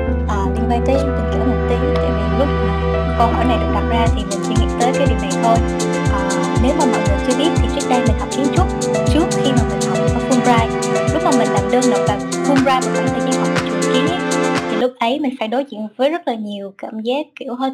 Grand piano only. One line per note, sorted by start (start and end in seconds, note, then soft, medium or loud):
0.07 0.19 B3 medium
0.32 0.44 G4 medium
0.45 0.56 B3 medium
0.57 0.64 G4 medium
0.82 0.89 B4 medium
0.95 1.07 E5 medium
1.07 1.19 B3 medium
1.33 1.44 G4 medium
1.45 1.57 B3 medium
1.57 1.64 G4 medium
1.82 1.89 B4 medium
1.95 2.06 E5 medium
2.07 2.19 B3 medium
2.32 2.44 G4 medium
2.44 2.56 B3 medium
2.57 2.64 G4 medium
2.81 2.89 B4 medium
2.94 3.06 E5 medium
3.07 3.19 B3 medium
3.31 3.39 E4 medium
3.44 3.51 E5 medium
3.57 3.69 E5 medium
3.69 3.80 B3 medium
3.81 3.89 B3 medium
3.94 4.06 B4 medium
4.06 4.19 C4 medium
4.31 4.43 F4 medium
4.44 4.56 C4 medium
4.57 4.64 F4 medium
4.82 4.89 A4 medium
4.94 5.06 C5 medium
5.06 5.19 C4 medium
5.32 5.44 F4 medium
5.44 5.56 C4 medium
5.57 5.64 F4 medium
5.81 5.89 A4 medium
5.94 6.06 C5 medium
6.06 6.18 C4 medium
6.31 6.43 F4 medium
6.44 6.56 C4 medium
6.56 6.64 F4 medium
6.82 6.89 A4 medium
6.94 7.06 C5 medium
7.06 7.19 C4 medium
7.31 7.43 F4 medium
7.44 7.56 C4 medium
7.57 7.64 F4 medium
7.82 7.89 A4 medium
7.94 8.06 C5 medium
8.07 8.19 B3 medium
8.32 8.44 G4 medium
8.45 8.56 B3 medium
8.57 8.64 G4 medium
8.82 8.89 B4 medium
8.95 9.06 E5 medium
9.07 9.19 B3 medium
9.32 9.44 G4 medium
9.44 9.56 B3 medium
9.57 9.64 G4 medium
9.82 9.89 B4 medium
9.95 10.06 E5 medium
10.07 10.19 B3 medium
10.32 10.44 G4 medium
10.45 10.57 B3 medium
10.58 10.65 G4 medium
10.82 10.89 B4 medium
10.95 11.07 E5 medium
11.08 11.19 B3 medium
11.33 11.44 G4 medium
11.45 11.57 B3 medium
11.58 11.64 G4 medium
11.83 11.89 B4 medium
11.96 12.07 E5 medium
12.08 12.19 C4 medium
12.32 12.44 F4 medium
12.45 12.56 C4 medium
12.57 12.64 F4 medium
12.82 12.89 A4 medium
12.94 13.06 C5 medium
13.07 13.19 C4 medium
13.32 13.44 F4 medium
13.44 13.56 C4 medium
13.57 13.64 F4 medium
13.82 13.89 A4 medium
13.94 14.06 C5 medium
14.07 14.19 C4 medium
14.32 14.44 F4 medium
14.44 14.56 C4 medium
14.57 14.64 F4 medium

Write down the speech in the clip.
uh, liên quan tới tình cảm một tí tại vì lúc mà câu hỏi này được đặt ra thì mình chỉ nghĩ tới cái điều này thôi. Uh, nếu mà mọi người chưa biết thì trước đây mình học kiến trúc trước khi mà mình học ở Fulbright. Lúc mà mình làm đơn nộp vào Fulbright vào khoảng thời gian học ở trường kiến ấy thì lúc ấy mình phải đối diện với rất là nhiều cảm giác kiểu hơi